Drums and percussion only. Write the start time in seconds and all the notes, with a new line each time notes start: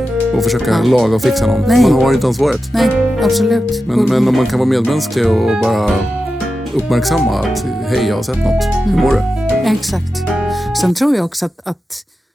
0.07 ride
0.20 hi-hat pedal, ride
0.46 ride
0.59 ride
0.84 snare
0.98 hi-hat pedal, ride
1.23 snare, ride
1.75 hi-hat pedal, ride
2.00 ride
2.14 ride
2.39 ride
2.52 hi-hat pedal, ride
2.77 snare, ride
2.91 ride
3.29 hi-hat pedal, ride
3.68 ride
4.07 hi-hat pedal, ride
4.21 snare
4.34 snare
4.45 ride
4.85 hi-hat pedal, ride
5.10 snare, ride
5.24 ride
5.63 hi-hat pedal, ride
5.88 kick, crash
6.40 hi-hat pedal, ride
6.65 snare
6.79 ride
7.17 hi-hat pedal, ride
7.42 ride
7.56 ride
7.95 hi-hat pedal, ride
8.33 ride
8.72 hi-hat pedal, ride
9.10 ride
9.49 hi-hat pedal, ride
9.63 snare
9.75 snare, ride
9.88 ride
10.27 hi-hat pedal, ride
10.79 snare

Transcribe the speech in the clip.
och försöka Ja. laga och fixa någon. Nej. Man har inte ansvaret. Nej, absolut. Men, Och- men om man kan vara medmänsklig och, bara uppmärksamma att hej, jag har sett något. Mm. Hur mår du? Exakt. Sen tror jag också att, att